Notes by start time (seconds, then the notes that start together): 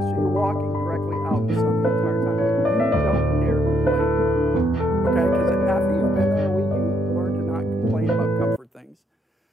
Already playing: G2 G4 D5
0.00 G5
0.17 D3 G4
0.36 B5
0.55 D5
0.74 B5
0.93 G4
1.12 B5
1.31 A2
1.50 E3
1.56 A4
1.67 A3
1.84 C#4 B4
2.03 E4
2.22 C#4
2.38 E4 C#5
2.57 C#4
2.65 D5
2.76 A3 E5
2.92 D2 D5
3.13 A2
3.30 D3
3.48 A3
3.66 E4
3.84 D4 B4
3.99 E4 A4
4.19 A3
4.36 D3
4.54 E2
4.72 B2
4.80 A4
4.90 G3
5.07 B2 B4
5.21 C#5
5.26 G4
5.32 D5
5.44 G3 B4
5.61 G4 C#5
5.82 G3
5.99 B2
6.03 D5
6.16 G2 C#5
6.36 D3
6.54 G3
6.71 B3 D5
6.90 G4
7.08 B3
7.27 G4
7.47 B3
7.65 G3
7.83 A2
8.01 E3
8.09 B4
8.20 A3
8.38 E4 C#5